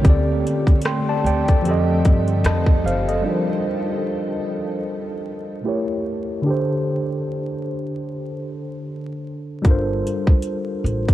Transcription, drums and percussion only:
0, 0, Header, 1, 2, 480
1, 0, Start_track
1, 0, Key_signature, -2, "minor"
1, 0, Tempo, 800000
1, 28, Time_signature, 4, 2, 24, 8
1, 6682, End_track
2, 0, Start_track
2, 0, Title_t, "Drums"
2, 27, Note_on_c, 9, 42, 68
2, 28, Note_on_c, 9, 36, 125
2, 87, Note_off_c, 9, 42, 0
2, 88, Note_off_c, 9, 36, 0
2, 280, Note_on_c, 9, 42, 64
2, 340, Note_off_c, 9, 42, 0
2, 402, Note_on_c, 9, 36, 90
2, 408, Note_on_c, 9, 42, 30
2, 462, Note_off_c, 9, 36, 0
2, 468, Note_off_c, 9, 42, 0
2, 490, Note_on_c, 9, 42, 77
2, 512, Note_on_c, 9, 26, 61
2, 514, Note_on_c, 9, 37, 117
2, 550, Note_off_c, 9, 42, 0
2, 572, Note_off_c, 9, 26, 0
2, 574, Note_off_c, 9, 37, 0
2, 758, Note_on_c, 9, 42, 62
2, 818, Note_off_c, 9, 42, 0
2, 889, Note_on_c, 9, 42, 40
2, 891, Note_on_c, 9, 36, 83
2, 949, Note_off_c, 9, 42, 0
2, 951, Note_off_c, 9, 36, 0
2, 991, Note_on_c, 9, 42, 65
2, 1051, Note_off_c, 9, 42, 0
2, 1229, Note_on_c, 9, 42, 66
2, 1232, Note_on_c, 9, 36, 95
2, 1289, Note_off_c, 9, 42, 0
2, 1292, Note_off_c, 9, 36, 0
2, 1366, Note_on_c, 9, 42, 30
2, 1426, Note_off_c, 9, 42, 0
2, 1467, Note_on_c, 9, 26, 61
2, 1468, Note_on_c, 9, 42, 74
2, 1476, Note_on_c, 9, 37, 113
2, 1527, Note_off_c, 9, 26, 0
2, 1528, Note_off_c, 9, 42, 0
2, 1536, Note_off_c, 9, 37, 0
2, 1599, Note_on_c, 9, 36, 89
2, 1659, Note_off_c, 9, 36, 0
2, 1726, Note_on_c, 9, 42, 61
2, 1786, Note_off_c, 9, 42, 0
2, 1852, Note_on_c, 9, 42, 34
2, 1912, Note_off_c, 9, 42, 0
2, 5788, Note_on_c, 9, 42, 66
2, 5789, Note_on_c, 9, 36, 105
2, 5848, Note_off_c, 9, 42, 0
2, 5849, Note_off_c, 9, 36, 0
2, 6041, Note_on_c, 9, 42, 57
2, 6101, Note_off_c, 9, 42, 0
2, 6163, Note_on_c, 9, 36, 89
2, 6223, Note_off_c, 9, 36, 0
2, 6254, Note_on_c, 9, 42, 77
2, 6314, Note_off_c, 9, 42, 0
2, 6517, Note_on_c, 9, 42, 55
2, 6577, Note_off_c, 9, 42, 0
2, 6651, Note_on_c, 9, 36, 81
2, 6651, Note_on_c, 9, 42, 37
2, 6682, Note_off_c, 9, 36, 0
2, 6682, Note_off_c, 9, 42, 0
2, 6682, End_track
0, 0, End_of_file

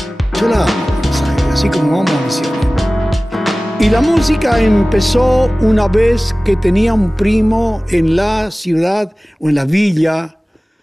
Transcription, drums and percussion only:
0, 0, Header, 1, 2, 480
1, 0, Start_track
1, 0, Key_signature, -4, "minor"
1, 0, Tempo, 697674
1, 949, Time_signature, 4, 2, 24, 8
1, 7016, End_track
2, 0, Start_track
2, 0, Title_t, "Drums"
2, 0, Note_on_c, 9, 42, 86
2, 67, Note_off_c, 9, 42, 0
2, 136, Note_on_c, 9, 36, 95
2, 204, Note_off_c, 9, 36, 0
2, 239, Note_on_c, 9, 42, 77
2, 308, Note_off_c, 9, 42, 0
2, 468, Note_on_c, 9, 39, 99
2, 472, Note_on_c, 9, 38, 123
2, 476, Note_on_c, 9, 42, 99
2, 537, Note_off_c, 9, 39, 0
2, 541, Note_off_c, 9, 38, 0
2, 544, Note_off_c, 9, 42, 0
2, 609, Note_on_c, 9, 36, 89
2, 677, Note_off_c, 9, 36, 0
2, 712, Note_on_c, 9, 42, 81
2, 780, Note_off_c, 9, 42, 0
2, 861, Note_on_c, 9, 42, 49
2, 930, Note_off_c, 9, 42, 0
2, 950, Note_on_c, 9, 36, 107
2, 954, Note_on_c, 9, 42, 81
2, 1019, Note_off_c, 9, 36, 0
2, 1023, Note_off_c, 9, 42, 0
2, 1193, Note_on_c, 9, 42, 73
2, 1262, Note_off_c, 9, 42, 0
2, 1428, Note_on_c, 9, 39, 96
2, 1432, Note_on_c, 9, 38, 122
2, 1437, Note_on_c, 9, 42, 82
2, 1497, Note_off_c, 9, 39, 0
2, 1501, Note_off_c, 9, 38, 0
2, 1506, Note_off_c, 9, 42, 0
2, 1676, Note_on_c, 9, 42, 74
2, 1745, Note_off_c, 9, 42, 0
2, 1805, Note_on_c, 9, 36, 91
2, 1874, Note_off_c, 9, 36, 0
2, 1912, Note_on_c, 9, 36, 86
2, 1918, Note_on_c, 9, 42, 86
2, 1981, Note_off_c, 9, 36, 0
2, 1987, Note_off_c, 9, 42, 0
2, 2150, Note_on_c, 9, 36, 91
2, 2159, Note_on_c, 9, 42, 75
2, 2219, Note_off_c, 9, 36, 0
2, 2228, Note_off_c, 9, 42, 0
2, 2387, Note_on_c, 9, 39, 97
2, 2391, Note_on_c, 9, 38, 119
2, 2395, Note_on_c, 9, 42, 96
2, 2456, Note_off_c, 9, 39, 0
2, 2460, Note_off_c, 9, 38, 0
2, 2463, Note_off_c, 9, 42, 0
2, 2630, Note_on_c, 9, 42, 76
2, 2699, Note_off_c, 9, 42, 0
2, 2779, Note_on_c, 9, 42, 49
2, 2847, Note_off_c, 9, 42, 0
2, 2869, Note_on_c, 9, 36, 101
2, 2870, Note_on_c, 9, 38, 86
2, 2938, Note_off_c, 9, 36, 0
2, 2939, Note_off_c, 9, 38, 0
2, 3109, Note_on_c, 9, 36, 98
2, 3110, Note_on_c, 9, 38, 82
2, 3178, Note_off_c, 9, 36, 0
2, 3179, Note_off_c, 9, 38, 0
2, 7016, End_track
0, 0, End_of_file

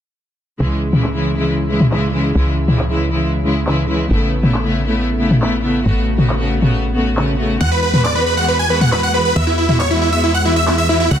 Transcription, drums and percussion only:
0, 0, Header, 1, 2, 480
1, 0, Start_track
1, 0, Tempo, 437956
1, 658, Time_signature, 4, 2, 24, 8
1, 12275, End_track
2, 0, Start_track
2, 0, Title_t, "Drums"
2, 1018, Note_on_c, 9, 47, 72
2, 1127, Note_off_c, 9, 47, 0
2, 1137, Note_on_c, 9, 39, 116
2, 1247, Note_off_c, 9, 39, 0
2, 1977, Note_on_c, 9, 47, 68
2, 2087, Note_off_c, 9, 47, 0
2, 2097, Note_on_c, 9, 39, 116
2, 2207, Note_off_c, 9, 39, 0
2, 2938, Note_on_c, 9, 47, 74
2, 3047, Note_off_c, 9, 47, 0
2, 3058, Note_on_c, 9, 39, 116
2, 3167, Note_off_c, 9, 39, 0
2, 4018, Note_on_c, 9, 39, 118
2, 4127, Note_off_c, 9, 39, 0
2, 4858, Note_on_c, 9, 47, 75
2, 4968, Note_off_c, 9, 47, 0
2, 4978, Note_on_c, 9, 39, 116
2, 5087, Note_off_c, 9, 39, 0
2, 5817, Note_on_c, 9, 47, 77
2, 5927, Note_off_c, 9, 47, 0
2, 5938, Note_on_c, 9, 39, 114
2, 6047, Note_off_c, 9, 39, 0
2, 6778, Note_on_c, 9, 47, 77
2, 6887, Note_off_c, 9, 47, 0
2, 6898, Note_on_c, 9, 39, 111
2, 7008, Note_off_c, 9, 39, 0
2, 7258, Note_on_c, 9, 47, 61
2, 7367, Note_off_c, 9, 47, 0
2, 7858, Note_on_c, 9, 39, 108
2, 7967, Note_off_c, 9, 39, 0
2, 8697, Note_on_c, 9, 47, 80
2, 8807, Note_off_c, 9, 47, 0
2, 8818, Note_on_c, 9, 39, 108
2, 8927, Note_off_c, 9, 39, 0
2, 9657, Note_on_c, 9, 47, 76
2, 9767, Note_off_c, 9, 47, 0
2, 9778, Note_on_c, 9, 39, 108
2, 9887, Note_off_c, 9, 39, 0
2, 10618, Note_on_c, 9, 47, 74
2, 10727, Note_off_c, 9, 47, 0
2, 10738, Note_on_c, 9, 39, 112
2, 10847, Note_off_c, 9, 39, 0
2, 11698, Note_on_c, 9, 39, 105
2, 11807, Note_off_c, 9, 39, 0
2, 12275, End_track
0, 0, End_of_file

